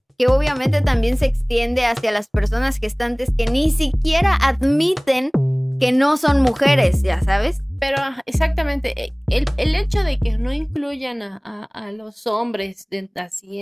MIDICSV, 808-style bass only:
0, 0, Header, 1, 2, 480
1, 0, Start_track
1, 0, Key_signature, -2, "minor"
1, 0, Tempo, 375000
1, 1559, Time_signature, 4, 2, 24, 8
1, 13777, End_track
2, 0, Start_track
2, 0, Title_t, "808-style bass"
2, 0, Program_c, 0, 38
2, 359, Note_on_c, 0, 31, 106
2, 590, Note_off_c, 0, 31, 0
2, 839, Note_on_c, 0, 43, 107
2, 1070, Note_off_c, 0, 43, 0
2, 1079, Note_on_c, 0, 31, 116
2, 1194, Note_off_c, 0, 31, 0
2, 1199, Note_on_c, 0, 31, 104
2, 1545, Note_off_c, 0, 31, 0
2, 1559, Note_on_c, 0, 27, 105
2, 2159, Note_on_c, 0, 39, 100
2, 2178, Note_off_c, 0, 27, 0
2, 2279, Note_on_c, 0, 27, 98
2, 2298, Note_off_c, 0, 39, 0
2, 2393, Note_off_c, 0, 27, 0
2, 3000, Note_on_c, 0, 31, 117
2, 4152, Note_off_c, 0, 31, 0
2, 4199, Note_on_c, 0, 27, 108
2, 4439, Note_on_c, 0, 31, 98
2, 4458, Note_off_c, 0, 27, 0
2, 4667, Note_off_c, 0, 31, 0
2, 4679, Note_on_c, 0, 27, 108
2, 5025, Note_off_c, 0, 27, 0
2, 5039, Note_on_c, 0, 27, 101
2, 5385, Note_off_c, 0, 27, 0
2, 5398, Note_on_c, 0, 36, 106
2, 5999, Note_on_c, 0, 51, 100
2, 6018, Note_off_c, 0, 36, 0
2, 6227, Note_off_c, 0, 51, 0
2, 6839, Note_on_c, 0, 48, 117
2, 7530, Note_off_c, 0, 48, 0
2, 8038, Note_on_c, 0, 36, 106
2, 8269, Note_off_c, 0, 36, 0
2, 8519, Note_on_c, 0, 48, 108
2, 8750, Note_off_c, 0, 48, 0
2, 8760, Note_on_c, 0, 36, 114
2, 8875, Note_off_c, 0, 36, 0
2, 8880, Note_on_c, 0, 36, 105
2, 9225, Note_off_c, 0, 36, 0
2, 9239, Note_on_c, 0, 31, 102
2, 9838, Note_on_c, 0, 43, 101
2, 9858, Note_off_c, 0, 31, 0
2, 9959, Note_on_c, 0, 31, 96
2, 9978, Note_off_c, 0, 43, 0
2, 10073, Note_off_c, 0, 31, 0
2, 10679, Note_on_c, 0, 34, 110
2, 11831, Note_off_c, 0, 34, 0
2, 11879, Note_on_c, 0, 31, 107
2, 12119, Note_on_c, 0, 34, 94
2, 12138, Note_off_c, 0, 31, 0
2, 12347, Note_off_c, 0, 34, 0
2, 12358, Note_on_c, 0, 31, 106
2, 12705, Note_off_c, 0, 31, 0
2, 12719, Note_on_c, 0, 31, 104
2, 13065, Note_off_c, 0, 31, 0
2, 13079, Note_on_c, 0, 31, 101
2, 13679, Note_on_c, 0, 46, 101
2, 13699, Note_off_c, 0, 31, 0
2, 13777, Note_off_c, 0, 46, 0
2, 13777, End_track
0, 0, End_of_file